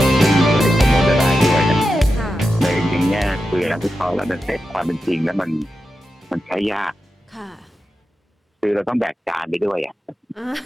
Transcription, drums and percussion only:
0.00 closed hi-hat medium
0.21 snare loud
0.21 closed hi-hat medium
0.61 closed hi-hat medium
0.81 kick loud
0.81 closed hi-hat medium
1.20 closed hi-hat medium
1.41 snare loud
1.41 closed hi-hat medium
1.81 closed hi-hat medium
2.01 kick loud
2.01 closed hi-hat medium
2.42 closed hi-hat medium
2.61 snare loud
2.61 closed hi-hat medium
3.01 closed hi-hat medium
3.22 kick loud
3.22 closed hi-hat medium
3.62 closed hi-hat medium
3.82 snare medium
3.82 closed hi-hat medium
4.22 closed hi-hat medium
4.42 kick loud
4.42 closed hi-hat loud
4.81 closed hi-hat medium
5.01 snare loud
5.01 closed hi-hat medium
5.41 closed hi-hat medium
5.62 kick loud
5.62 closed hi-hat medium
6.01 closed hi-hat medium
6.21 snare medium
6.21 closed hi-hat medium
6.61 kick medium
6.61 closed hi-hat medium
6.83 snare medium
7.02 snare medium
7.21 high tom medium
7.31 high tom medium
7.42 mid tom medium
7.61 mid tom medium
7.81 floor tom medium
7.91 floor tom medium

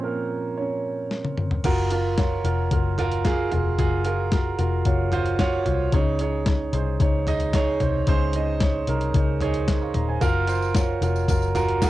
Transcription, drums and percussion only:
1.11 snare soft
1.25 high tom soft
1.38 mid tom medium
1.51 floor tom medium
1.64 kick medium
1.64 closed hi-hat medium
1.64 crash medium
1.91 closed hi-hat medium
2.18 kick medium
2.18 snare loud
2.18 closed hi-hat medium
2.45 closed hi-hat medium
2.71 kick medium
2.71 closed hi-hat medium
2.98 closed hi-hat medium
2.98 floor tom soft
3.12 closed hi-hat soft
3.25 kick medium
3.25 snare medium
3.25 closed hi-hat medium
3.52 closed hi-hat medium
3.52 floor tom medium
3.78 kick medium
3.78 closed hi-hat medium
4.04 closed hi-hat medium
4.32 kick medium
4.32 snare loud
4.32 closed hi-hat medium
4.59 closed hi-hat medium
4.85 kick loud
4.85 closed hi-hat medium
5.12 closed hi-hat medium
5.12 floor tom medium
5.26 closed hi-hat soft
5.39 kick medium
5.39 snare loud
5.39 closed hi-hat medium
5.66 closed hi-hat medium
5.66 floor tom medium
5.92 kick loud
5.92 closed hi-hat medium
6.19 closed hi-hat medium
6.46 kick loud
6.46 snare loud
6.46 closed hi-hat medium
6.73 closed hi-hat medium
7.00 kick loud
7.00 closed hi-hat medium
7.27 closed hi-hat medium
7.27 floor tom medium
7.40 closed hi-hat soft
7.53 kick medium
7.53 snare medium
7.53 closed hi-hat medium
7.80 closed hi-hat medium
7.80 floor tom medium
8.07 kick loud
8.07 closed hi-hat medium
8.33 closed hi-hat medium
8.60 kick loud
8.60 snare loud
8.60 closed hi-hat medium
8.87 closed hi-hat medium
9.01 closed hi-hat soft
9.14 kick loud
9.14 closed hi-hat medium
9.41 closed hi-hat medium
9.41 floor tom medium
9.54 closed hi-hat soft
9.68 kick medium
9.68 snare loud
9.68 closed hi-hat medium
9.94 closed hi-hat medium
9.94 floor tom medium
10.21 kick loud
10.21 closed hi-hat medium
10.21 tambourine soft
10.47 closed hi-hat medium
10.47 tambourine soft
10.62 tambourine soft
10.75 kick loud
10.75 snare loud
10.75 closed hi-hat medium
10.75 tambourine medium
11.02 closed hi-hat medium
11.02 tambourine soft
11.16 tambourine soft
11.28 kick medium
11.28 closed hi-hat medium
11.28 tambourine medium
11.42 tambourine soft
11.55 closed hi-hat medium
11.55 floor tom medium
11.55 tambourine soft
11.68 closed hi-hat soft
11.82 kick medium
11.82 snare loud
11.82 closed hi-hat medium
11.82 tambourine medium

